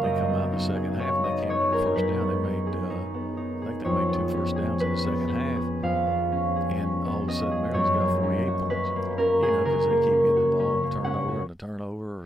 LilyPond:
\new Staff \with { instrumentName = "Harp" } { \time 4/4 \key fis \major \tempo 4 = 63 << { <dis'' eis'' fis''>4 cis''16 dis''16 cis''16 ais'16 b'2 | cis''4 b'4 eis''4. dis''8 | cis''4 b'8 ais'16 gis'16 ais'4. fis''8 | } \\ { <fis, fis'>16 b16 dis'16 gis'16 dis'16 b16 dis'16 gis'16 fis,16 b16 dis'16 gis'16 dis'16 b16 dis'16 gis'16 | eis,16 b16 cis'16 gis'16 cis'16 b16 cis'16 gis'16 eis,16 b16 cis'16 gis'16 cis'16 b16 cis'16 gis'16 | fis,16 ais16 cis'16 fis'16 cis'16 ais16 cis'16 fis'16 cis16 ais16 cis'16 fis'16 cis'16 ais16 cis'16 fis'16 | } >> }